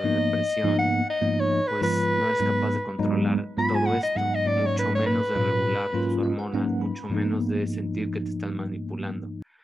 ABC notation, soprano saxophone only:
X:1
M:4/4
L:1/16
Q:"Swing 16ths" 1/4=102
K:G#dor
V:1 name="Soprano saxophone"
d4- d f2 d2 c2 B B4- | B4 z4 b g f d f d =d c | B c B8 z6 | z16 |]